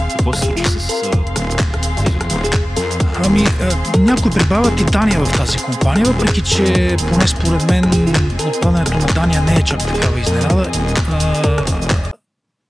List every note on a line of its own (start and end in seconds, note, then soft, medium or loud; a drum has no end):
0.00 12.11 C4 medium
0.00 12.11 G#4 medium
0.00 6.75 F5 medium
0.00 6.27 C6 medium
0.10 closed hi-hat soft
0.10 cabasa soft
0.19 kick loud
0.19 closed hi-hat medium
0.19 cabasa soft
0.33 0.64 F1 loud
0.33 cross-stick medium
0.33 closed hi-hat medium
0.42 0.54 G#4 medium
0.42 kick medium
0.42 open hi-hat loud
0.42 cabasa medium
0.56 0.76 F4 medium
0.56 cabasa soft
0.65 0.88 F1 loud
0.65 kick loud
0.65 clap loud
0.65 closed hi-hat medium
0.65 cabasa soft
0.80 closed hi-hat soft
0.89 1.56 A#4 medium
0.89 open hi-hat medium
0.89 cabasa medium
1.03 closed hi-hat medium
1.03 cabasa soft
1.12 1.35 F1 loud
1.12 kick loud
1.12 closed hi-hat medium
1.12 cabasa soft
1.27 closed hi-hat soft
1.36 1.71 D#1 loud
1.36 cross-stick medium
1.36 open hi-hat loud
1.36 cabasa medium
1.51 cabasa soft
1.59 kick loud
1.59 clap loud
1.59 closed hi-hat medium
1.59 cabasa soft
1.74 1.95 D#1 loud
1.74 cross-stick medium
1.74 closed hi-hat soft
1.83 open hi-hat medium
1.83 cabasa medium
1.97 2.05 G1 loud
1.97 closed hi-hat soft
1.97 cabasa soft
2.06 2.28 F1 medium
2.06 kick loud
2.06 closed hi-hat medium
2.06 cabasa soft
2.21 cross-stick medium
2.21 closed hi-hat medium
2.30 2.52 D#1 loud
2.30 open hi-hat loud
2.30 cabasa medium
2.44 2.64 G#4 medium
2.44 cabasa soft
2.53 2.75 F1 loud
2.53 kick loud
2.53 clap loud
2.53 closed hi-hat medium
2.53 cabasa soft
2.76 3.22 F2 loud
2.76 3.43 A#4 medium
2.76 open hi-hat medium
2.76 cabasa medium
2.91 closed hi-hat medium
2.91 cabasa soft
3.00 kick loud
3.00 closed hi-hat medium
3.00 cabasa soft
3.14 closed hi-hat soft
3.23 3.59 D#1 loud
3.23 open hi-hat loud
3.23 cabasa medium
3.38 cabasa soft
3.47 kick loud
3.47 clap loud
3.47 closed hi-hat medium
3.47 cabasa soft
3.61 3.82 D#1 medium
3.61 closed hi-hat soft
3.70 open hi-hat medium
3.70 cabasa medium
3.85 closed hi-hat soft
3.85 cabasa soft
3.94 4.15 A#4 medium
3.94 kick loud
3.94 closed hi-hat medium
3.94 cabasa soft
4.08 4.39 F1 medium
4.08 cross-stick medium
4.08 closed hi-hat medium
4.17 kick medium
4.17 open hi-hat loud
4.17 cabasa medium
4.32 closed hi-hat soft
4.32 cabasa soft
4.40 4.63 F1 loud
4.40 kick loud
4.40 clap loud
4.40 closed hi-hat medium
4.40 cabasa soft
4.55 closed hi-hat soft
4.64 4.86 F1 medium
4.64 4.73 G#4 medium
4.64 open hi-hat medium
4.64 cabasa medium
4.78 4.84 G#4 medium
4.78 closed hi-hat medium
4.78 cabasa soft
4.88 5.23 F1 loud
4.88 kick loud
4.88 closed hi-hat medium
4.88 cabasa soft
5.02 closed hi-hat soft
5.11 cross-stick medium
5.11 open hi-hat loud
5.11 cabasa medium
5.25 5.56 F1 loud
5.25 closed hi-hat soft
5.25 cabasa soft
5.34 kick loud
5.34 clap loud
5.34 closed hi-hat medium
5.34 cabasa soft
5.49 cross-stick medium
5.49 closed hi-hat soft
5.58 open hi-hat medium
5.58 cabasa medium
5.72 closed hi-hat soft
5.72 cabasa soft
5.81 6.03 F1 medium
5.81 kick loud
5.81 closed hi-hat medium
5.81 cabasa soft
5.96 cross-stick medium
5.96 closed hi-hat medium
6.05 6.27 D#1 loud
6.05 open hi-hat loud
6.05 cabasa medium
6.19 6.39 G#4 medium
6.19 cabasa soft
6.25 6.50 F1 loud
6.25 12.11 G#5 medium
6.25 kick loud
6.25 clap loud
6.25 closed hi-hat medium
6.25 cabasa soft
6.51 6.97 F2 medium
6.51 7.18 A#4 medium
6.51 open hi-hat medium
6.51 cabasa medium
6.63 12.11 D#5 medium
6.63 closed hi-hat medium
6.63 cabasa soft
6.75 kick loud
6.75 closed hi-hat medium
6.75 cabasa soft
6.89 closed hi-hat soft
6.98 7.34 D#1 medium
6.98 open hi-hat loud
6.98 cabasa medium
7.13 cabasa soft
7.22 kick loud
7.22 clap loud
7.22 closed hi-hat medium
7.22 cabasa soft
7.36 7.57 D#1 medium
7.36 closed hi-hat soft
7.45 open hi-hat medium
7.45 cabasa medium
7.60 closed hi-hat soft
7.60 cabasa soft
7.69 kick loud
7.69 closed hi-hat medium
7.69 cabasa soft
7.83 8.14 F1 medium
7.83 cross-stick medium
7.83 closed hi-hat medium
7.92 8.04 G#4 medium
7.92 kick medium
7.92 open hi-hat loud
7.92 cabasa medium
8.07 8.26 F4 medium
8.07 cabasa soft
8.15 8.38 F1 medium
8.15 kick loud
8.15 clap loud
8.15 closed hi-hat medium
8.15 cabasa soft
8.30 closed hi-hat soft
8.39 9.06 A#4 medium
8.39 open hi-hat medium
8.39 cabasa medium
8.53 closed hi-hat medium
8.53 cabasa soft
8.62 8.84 F1 loud
8.62 kick loud
8.62 closed hi-hat medium
8.62 cabasa soft
8.77 closed hi-hat soft
8.86 9.21 D#1 loud
8.86 cross-stick medium
8.86 open hi-hat loud
8.86 cabasa medium
9.01 cabasa soft
9.09 kick loud
9.09 clap loud
9.09 closed hi-hat medium
9.09 cabasa soft
9.24 9.45 D#1 loud
9.24 cross-stick medium
9.24 closed hi-hat soft
9.33 open hi-hat loud
9.33 cabasa medium
9.47 9.55 G1 loud
9.47 closed hi-hat soft
9.47 cabasa soft
9.56 9.78 F1 medium
9.56 kick loud
9.56 closed hi-hat medium
9.56 cabasa soft
9.71 cross-stick medium
9.71 closed hi-hat soft
9.80 10.02 D#1 loud
9.80 open hi-hat loud
9.80 cabasa medium
9.94 10.14 G#4 medium
9.94 cabasa soft
10.03 10.25 F1 medium
10.03 kick loud
10.03 clap loud
10.03 closed hi-hat medium
10.03 cabasa soft
10.26 10.72 F2 medium
10.26 10.93 A#4 medium
10.26 open hi-hat loud
10.26 cabasa medium
10.41 closed hi-hat medium
10.41 cabasa soft
10.50 kick loud
10.50 closed hi-hat medium
10.50 cabasa soft
10.64 closed hi-hat soft
10.73 11.09 D#1 loud
10.73 open hi-hat loud
10.73 cabasa medium
10.88 cabasa soft
10.97 kick loud
10.97 clap loud
10.97 closed hi-hat medium
10.97 cabasa soft
11.11 11.32 D#1 medium
11.11 closed hi-hat soft
11.20 open hi-hat loud
11.20 cabasa medium
11.35 closed hi-hat soft
11.35 cabasa soft
11.44 11.65 A#4 medium
11.44 kick loud
11.44 closed hi-hat medium
11.44 cabasa soft
11.58 11.89 F1 loud
11.58 cross-stick medium
11.58 closed hi-hat soft
11.67 kick medium
11.67 open hi-hat loud
11.67 cabasa medium
11.82 cabasa soft
11.90 12.11 F1 medium
11.90 kick loud
11.90 clap loud
11.90 closed hi-hat medium
11.90 cabasa soft
12.05 closed hi-hat soft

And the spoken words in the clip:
Какво се случва с а, тези отбори? Ами, някои прибавят и Дания в тази компания, въпреки че поне според мен отпадането на Дания не е чак такава изненада. А,